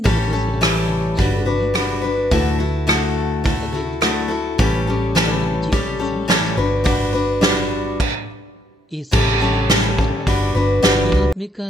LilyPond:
<<
  \new Staff \with { instrumentName = "Steel-string acoustic guitar" } { \time 4/4 \key a \mixolydian \tempo 4 = 106 <a, e g cis' g' a'>8 <g cis' g' a'>8 <a, e g cis' g' a'>4 <g d' fis' b'>8 <d' fis' b'>8 <g d' fis' b'>8 <d' fis' b'>8 | <d a e' fis' a'>8 <e' fis' a'>8 <d a e' fis' a'>4 <a e' fis' a'>8 <e' fis' a'>8 <d a e' fis' a'>8 <e' fis' a'>8 | <a, e g cis' g' a'>8 <g cis' g' a'>8 <a, e g cis' g' a'>4 <g cis' g' a'>8 <g cis' g' a'>8 <a, e g cis' g' a'>8 <d' fis' b'>8 | <g d' fis' b'>8 <d' fis' b'>8 <g d' fis' b'>4 r2 |
<a, e g cis' g' a'>8 <g cis' g' a'>8 <a, e g cis' g' a'>8 <g cis' g' a'>8 <g d' fis' b'>8 <d' fis' b'>8 <g d' fis' b'>4 | }
  \new Staff \with { instrumentName = "Fingered electric bass" } { \clef bass \time 4/4 \key a \mixolydian a,,2 g,,2 | d,1 | a,,2.~ a,,8 g,,8~ | g,,2 r2 |
a,,2 g,,8 g,,8 g,,8 cis,8 | }
  \new DrumStaff \with { instrumentName = "Drums" } \drummode { \time 4/4 <hho bd>4 <hho ss>4 <hho bd>4 <hho ss>4 | <hho bd>4 <hho ss>4 <hho bd>4 <hho ss>4 | <hho bd>4 <hho sn>4 <hho bd>4 <hho sn>4 | <hho bd>4 <hho sn>4 <cymc bd>4 r4 |
<cymc bd>4 <hho sn>8 bd8 <hho bd>4 <hho sn>8 bd8 | }
>>